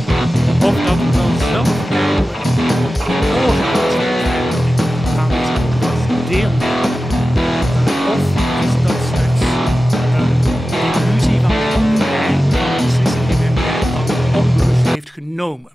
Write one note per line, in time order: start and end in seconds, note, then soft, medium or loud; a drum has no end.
0.08 0.20 E2 loud
0.08 0.22 B2 loud
0.08 kick loud
0.08 open hi-hat medium
0.08 tambourine soft
0.22 muted distorted electric guitar stroke medium
0.34 0.48 E2 medium
0.34 0.47 B2 medium
0.34 snare soft
0.34 open hi-hat medium
0.34 tambourine medium
0.48 0.60 E2 medium
0.48 0.60 B2 medium
0.61 0.75 E2 medium
0.61 0.75 B2 medium
0.61 snare loud
0.61 open hi-hat medium
0.61 tambourine loud
0.76 0.88 G2 medium
0.76 0.89 D3 medium
0.87 0.98 E2 medium
0.87 0.99 B2 medium
0.87 kick medium
0.87 open hi-hat medium
0.87 tambourine medium
1.00 1.13 E2 medium
1.00 1.13 B2 medium
1.13 1.27 E2 medium
1.13 1.27 B2 medium
1.13 kick loud
1.13 open hi-hat medium
1.13 tambourine medium
1.28 1.41 E2 medium
1.28 1.40 B2 medium
1.40 1.53 D3 loud
1.40 1.53 A3 loud
1.40 kick medium
1.40 open hi-hat medium
1.40 tambourine medium
1.53 1.64 E2 medium
1.53 1.65 B2 medium
1.65 1.79 E2 medium
1.65 1.79 B2 medium
1.65 snare loud
1.65 open hi-hat medium
1.65 tambourine loud
1.80 muted distorted electric guitar stroke medium
1.91 2.17 G2 loud
1.91 2.17 D3 loud
1.91 2.17 G3 medium
1.91 open hi-hat medium
2.18 muted distorted electric guitar stroke medium
2.18 kick loud
2.18 open hi-hat medium
2.44 2.55 E2 medium
2.44 2.57 B2 medium
2.44 open hi-hat medium
2.44 tambourine medium
2.57 2.69 E2 loud
2.57 2.69 B2 loud
2.69 2.83 E2 medium
2.69 2.83 B2 medium
2.69 snare loud
2.69 open hi-hat medium
2.69 tambourine loud
2.85 muted distorted electric guitar stroke medium
2.95 kick medium
2.95 open hi-hat medium
2.95 tambourine medium
3.09 3.20 F#2 medium
3.09 3.22 C#3 loud
3.20 3.32 G2 medium
3.20 3.34 D3 loud
3.20 kick medium
3.20 open hi-hat medium
3.20 tambourine medium
3.32 3.46 E2 loud
3.32 3.47 B2 loud
3.46 3.59 F#2 loud
3.46 3.60 C#3 loud
3.46 kick medium
3.46 open hi-hat medium
3.46 tambourine medium
3.60 3.73 A2 medium
3.60 3.73 E3 loud
3.60 snare soft
3.72 3.98 E2 loud
3.72 3.98 B2 loud
3.72 3.99 E3 loud
3.72 snare loud
3.72 open hi-hat medium
3.72 tambourine loud
3.99 4.21 B2 medium
3.99 4.23 F#3 loud
3.99 4.25 B3 loud
3.99 open hi-hat medium
3.99 tambourine soft
4.22 4.48 E2 medium
4.22 4.49 B2 loud
4.22 4.49 E3 loud
4.22 open hi-hat medium
4.22 tambourine medium
4.26 kick loud
4.51 4.75 E2 medium
4.51 4.76 B2 medium
4.51 snare soft
4.51 open hi-hat medium
4.51 tambourine medium
4.78 5.02 E2 medium
4.78 5.02 B2 loud
4.78 snare loud
4.78 open hi-hat medium
4.78 tambourine loud
5.04 5.28 E2 medium
5.04 5.28 B2 medium
5.04 kick medium
5.04 open hi-hat medium
5.04 tambourine medium
5.30 5.54 E2 medium
5.30 5.55 B2 loud
5.30 5.55 E3 loud
5.30 kick medium
5.30 open hi-hat medium
5.30 tambourine soft
5.56 5.79 E2 medium
5.56 5.79 B2 medium
5.56 kick loud
5.56 open hi-hat medium
5.56 tambourine medium
5.70 snare soft
5.82 6.05 E2 medium
5.82 6.05 B2 medium
5.82 snare loud
5.82 open hi-hat medium
5.82 tambourine medium
6.09 6.32 E2 medium
6.09 6.32 B2 medium
6.09 open hi-hat medium
6.33 6.57 E2 medium
6.33 6.58 B2 medium
6.33 kick loud
6.33 open hi-hat medium
6.33 tambourine medium
6.60 6.84 E2 medium
6.60 6.85 B2 medium
6.60 6.85 E3 loud
6.60 snare soft
6.60 open hi-hat medium
6.60 tambourine medium
6.84 7.09 E2 medium
6.84 7.09 B2 medium
6.84 snare loud
6.84 open hi-hat medium
6.84 tambourine medium
7.10 7.35 E2 medium
7.10 7.35 B2 medium
7.10 kick medium
7.10 open hi-hat medium
7.10 tambourine medium
7.36 7.61 E2 loud
7.36 7.61 B2 medium
7.36 7.61 E3 loud
7.36 kick medium
7.36 open hi-hat medium
7.36 tambourine soft
7.61 7.86 E2 medium
7.61 7.86 B2 medium
7.61 kick medium
7.61 open hi-hat medium
7.61 tambourine medium
7.75 snare soft
7.87 8.12 F#2 medium
7.87 8.13 C#3 loud
7.87 8.13 F#3 loud
7.87 snare loud
7.87 open hi-hat medium
7.87 tambourine loud
8.13 8.36 F#2 medium
8.13 8.36 C#3 medium
8.13 open hi-hat medium
8.36 8.61 E2 medium
8.36 8.61 B2 loud
8.36 8.63 E3 loud
8.36 kick loud
8.36 open hi-hat medium
8.36 tambourine medium
8.62 8.87 E2 medium
8.62 8.87 B2 medium
8.62 open hi-hat medium
8.62 tambourine medium
8.66 snare soft
8.88 9.12 E2 medium
8.88 9.13 B2 medium
8.88 snare loud
8.88 open hi-hat medium
8.88 tambourine medium
9.14 9.39 E2 medium
9.14 9.39 B2 medium
9.14 kick medium
9.14 open hi-hat medium
9.14 tambourine medium
9.40 9.66 E2 medium
9.40 9.66 B2 loud
9.40 9.66 E3 loud
9.40 kick medium
9.40 open hi-hat medium
9.40 tambourine soft
9.66 9.91 E2 medium
9.66 9.91 B2 medium
9.66 kick medium
9.66 open hi-hat medium
9.66 tambourine medium
9.90 10.17 E2 medium
9.90 10.17 B2 medium
9.90 snare loud
9.90 open hi-hat medium
9.90 tambourine medium
10.19 10.43 E2 medium
10.19 10.43 B2 medium
10.19 open hi-hat medium
10.43 kick loud
10.43 open hi-hat medium
10.43 tambourine medium
10.47 10.70 E2 medium
10.47 10.70 B2 medium
10.69 10.96 E2 medium
10.69 snare soft
10.69 open hi-hat medium
10.69 tambourine medium
10.73 10.96 B2 medium
10.73 10.97 E3 loud
10.94 11.21 E2 medium
10.94 11.21 B2 medium
10.94 snare loud
10.94 open hi-hat medium
10.94 tambourine medium
11.19 11.46 E2 medium
11.19 kick medium
11.19 open hi-hat medium
11.19 tambourine medium
11.24 11.47 B2 medium
11.49 11.74 D3 medium
11.49 11.74 A3 loud
11.49 11.74 D4 loud
11.49 kick medium
11.49 open hi-hat medium
11.71 open hi-hat medium
11.71 tambourine medium
11.75 11.99 D3 medium
11.75 11.99 A3 medium
11.75 kick medium
11.96 12.25 F#2 medium
11.96 tambourine loud
12.01 12.25 C#3 loud
12.01 12.26 F#3 loud
12.01 snare loud
12.01 open hi-hat medium
12.23 tambourine soft
12.28 12.51 F#2 medium
12.28 12.51 C#3 medium
12.28 open hi-hat medium
12.51 12.77 E2 medium
12.51 12.78 B2 medium
12.51 kick loud
12.51 tambourine medium
12.51 crash loud
12.55 12.78 E3 loud
12.79 13.02 E2 medium
12.79 13.02 B2 medium
12.79 snare soft
12.79 open hi-hat medium
12.79 tambourine medium
13.06 13.28 E2 medium
13.06 13.28 B2 medium
13.06 snare loud
13.06 open hi-hat medium
13.06 tambourine medium
13.29 13.53 E2 medium
13.29 13.53 B2 medium
13.29 kick medium
13.29 open hi-hat medium
13.29 tambourine medium
13.56 13.80 E2 medium
13.56 13.80 B2 loud
13.56 13.81 E3 loud
13.56 kick medium
13.56 open hi-hat medium
13.56 tambourine soft
13.82 14.06 E2 medium
13.82 14.06 B2 medium
13.82 kick medium
13.82 open hi-hat medium
13.82 tambourine medium
13.95 snare soft
14.07 14.32 E2 medium
14.07 14.32 B2 medium
14.07 snare loud
14.07 open hi-hat medium
14.07 tambourine medium
14.34 14.57 E2 medium
14.34 14.57 B2 medium
14.34 open hi-hat medium
14.58 14.83 E2 medium
14.58 14.84 B2 loud
14.58 kick loud
14.58 open hi-hat medium
14.58 tambourine medium
14.84 14.95 E2 medium
14.84 14.95 B2 loud
14.84 14.95 E3 loud
14.84 open hi-hat medium
14.84 tambourine medium